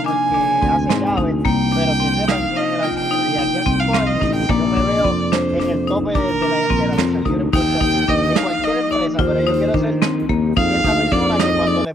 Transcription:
Already playing: C3 F3 A#3 D4
0.06 D4 G#5, closed hi-hat
0.34 D4, closed hi-hat
0.62 D2 C4, kick, closed hi-hat
0.89 G#2 C4, snare, closed hi-hat
1.17 D2 D#4, kick, closed hi-hat
1.44 C2 C3 F3 A#3 D4 G5, kick, closed hi-hat
1.72 D4, closed hi-hat
2.00 C4, closed hi-hat
2.28 D#4 F5, snare, closed hi-hat
2.56 D#4 D#5, closed hi-hat
2.83 F4 G5, snare, closed hi-hat
2.97 G5
3.11 D#4, closed hi-hat
3.38 D#4, closed hi-hat
3.66 C2 C4, kick, closed hi-hat
3.80 F5
3.94 C4, snare, closed hi-hat
4.07 D#5
4.21 A1 D#4, kick, snare, closed hi-hat
4.34 G5
4.48 A#1 C3 F3 A#3 D4 D5, kick, closed hi-hat
4.77 D4, kick, closed hi-hat
5.04 F2 C4, kick, closed hi-hat
5.32 D4 C5, snare, closed hi-hat
5.60 D4, snare, closed hi-hat
5.87 D#4, closed hi-hat
6.14 D4 A#4, kick, closed hi-hat
6.42 D4, closed hi-hat
6.70 A#1 C4, kick, closed hi-hat
6.98 F2 C4, snare, closed hi-hat
7.25 D2 D#4, kick, closed hi-hat
7.51 D#2 F3 A#3 D#4 G4 G5, kick, crash
7.80 D#2 D#4, kick, closed hi-hat
8.08 D#2 D4 D#5, kick, closed hi-hat
8.36 D#4 F5, snare, closed hi-hat
8.63 D#4 D#5, closed hi-hat
8.91 D#4 D5, closed hi-hat
9.19 D#2 F4 C5, kick, closed hi-hat
9.46 D#4, closed hi-hat
9.74 D#3 D4, kick, closed hi-hat
10.02 C4, snare, closed hi-hat
10.29 D#2 A#3, kick, closed hi-hat
10.55 F2 F3 A#3 D#4 G#4 F5, kick, closed hi-hat
10.84 D2 D#4, kick, closed hi-hat
11.12 F2 D4 D5, kick, closed hi-hat
11.39 D#4 D#5, snare, closed hi-hat
11.67 D#4 D5, closed hi-hat

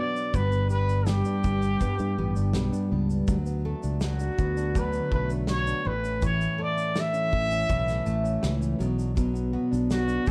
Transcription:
Already playing: B2 F#3 B3 D4 F#4
0.00 D5
0.15 D4, shaker
0.34 G1 G2 B3 B4, kick, shaker
0.52 B3, shaker
0.70 B3 G4 B4, shaker
0.89 D4, shaker
1.06 G3 B3 G4, snare, shaker
1.25 D4, shaker
1.44 G1 B3 D4, kick, shaker
1.62 D4, shaker
1.81 G2 B3, kick, shaker
1.99 G2 B3, shaker
2.18 A1 B3 G4
2.36 G1 D4, shaker
2.53 B1 G3 B3, snare, shaker
2.73 D4, shaker
2.91 C#2 B3 D4
3.10 D4, shaker
3.27 D2 F#3, kick, shaker
3.46 B3, shaker
3.65 A3 A4
3.83 C#2 D4, shaker
4.01 F#3 B3 F#4, snare, shaker
4.19 D4, shaker
4.38 D2 B3, kick, shaker
4.57 D4, shaker
4.75 D3 F#3 B4, kick, shaker
4.93 B3, shaker
5.12 B1 A3 A4 B4, kick
5.30 D4, shaker
5.47 F#3 B3 C#5, snare, shaker
5.66 D4, shaker
5.85 A1 A2 E3 B4
6.04 C#4, shaker
6.22 A2 E3 C#5, kick, shaker
6.41 A3, shaker
6.58 A3 A4
6.62 D5
6.77 C#4, shaker
6.95 E3 A3, snare, shaker
7.00 E5
7.14 C#4, shaker
7.33 A1 A3 C#4, kick
7.51 C#4, shaker
7.69 B1 A2 E3, kick, shaker
7.88 A3, snare, shaker
8.06 A1 A3 A4, shaker
8.24 C#4, shaker
8.42 C#2 E3 A3, snare, shaker
8.61 C#4, shaker
8.79 B1 B2 F#3, shaker
8.98 D4, shaker
9.15 B2 F#3, kick, shaker
9.34 B3, shaker
9.53 B3 F#4
9.71 B1 D4, shaker
9.90 F#3 B3 F#4, snare, shaker
10.08 D4, shaker
10.26 A1 B3, kick, shaker

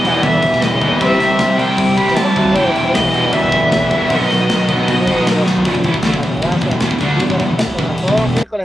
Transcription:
Already playing: G3 B3 E4 B4 D#5
0.02 E1 E2 B2 E3, crash
0.07 E3 G3
0.16 E3 G3
0.21 E2 B2 E3 G3 B3 E5, kick, crash
0.30 E3 G3
0.38 E2 B2 E3 G3
0.43 E1 E3 G3, kick, crash
0.53 E3 G3, snare
0.61 E1 E2 B2 E3 G3 B3 D#5, snare, crash
0.69 E3 G3
0.77 E2 B2 E3 G3
0.81 D#2 E3 G3, kick, crash
0.90 E3 G3
1.00 C2 C3 G3 C4 C5 E5, kick, crash
1.07 C3 G3
1.15 C3 G3
1.20 C2 C3 G3 C4 E5, snare, crash
1.31 C3 G3
1.39 C2 C3 G3 C4, snare, crash
1.47 C3 G3
1.54 C3 G3
1.58 C2 C3 G3 C4 E4 G5, crash
1.62 C3
1.69 C3 G3
1.77 C3 G3 C4, kick, crash
1.84 C3 G3
1.92 C3 G3
1.97 C2 C3 G3 C4 G4 B5, kick, crash
2.01 C3
2.08 C3 G3, snare
2.15 C2 C3 G3 C4 E4 A5, snare, crash
2.23 C3 G3
2.30 C3 G3
2.36 D#2 C3 G3 C4, kick, crash
2.45 C3 G3
2.55 E1 E2 B2 E3 G3 B3 E4 B4 G5, kick, crash
2.63 E3 G3
2.70 E3 G3
2.75 E1 E2 B2 E3, crash
2.79 G3
2.85 E3 G3
2.93 E1 E2 B2 E3 G3 B3 D#5, snare, crash
3.01 E3 G3
3.10 E3 G3
3.14 E1 E2 B2 G3, crash
3.18 E3
3.25 E3 G3
3.32 E2 B2 E3 G3 B3 E5, kick, crash
3.41 E3 G3
3.49 E3 G3, kick, crash
3.53 E1 E2 B2
3.57 E3 G3
3.63 E3 G3
3.72 E1 E2 B2 E3 G3, snare, crash
3.80 E3 G3
3.87 E3 G3, kick
3.91 E1 E2 B2 E3, crash
3.96 G3
4.02 E3 G3
4.10 B1 B2 D#3 F#3 B3 D#4 D#5, kick, crash
4.18 B2 D#3
4.26 B2 D#3
4.30 B1 B2 D#3 F#3, snare, crash
4.41 B2 D#3
4.49 B1 B2 D#3 F#3 B3, snare, crash
4.56 B2 D#3
4.65 B2 D#3
4.69 B1 B2 D#3 F#3 B3, kick, crash
4.80 B2 D#3
4.88 B2 D#3 F#3 B3, kick, crash
4.96 B2 D#3
5.04 B2 D#3, kick, crash
5.08 B1 B2 F#3 B3
5.12 D#3
5.19 B2 D#3
5.25 B1 B2 D#3 F#3 B3, snare, crash
5.34 B2 D#3
5.41 B2 D#3
5.46 D#2 B2 D#3 F#3 B3, snare
5.50 B2
5.57 B2 D#3
5.65 E1 E2 B2 G3 B3 E4 B4, kick, crash
5.75 E1 E2 B2, kick
5.84 A1 A2 E3, kick, crash
5.94 E1 E2 B2, kick
6.03 D2 D3 A3, snare, crash
6.13 E1 E2 B2, kick
6.23 E1 E2 B2, kick, crash
6.42 E1 E2 B2, kick, crash
6.52 E1 E2 B2, kick
6.61 E1 E2 B2, kick, crash
6.71 E1 E2 B2, kick
6.80 E1 E2 B2, snare, crash
6.91 E1 E2 B2, kick
7.00 D2 D3 A3 D4, kick, crash
7.20 E1 E2 B2, kick, crash
7.30 E1 E2 B2, kick
7.39 E1 E2 B2, kick, crash
7.49 muted distorted electric guitar stroke, muted picked electric bass stroke
7.59 snare, crash
7.78 E1 E2 B2, kick, crash
7.98 crash
8.08 E1 E2 B2, kick
8.17 E1 E2 B2, kick, crash
8.36 E1 E2 B2, snare, crash

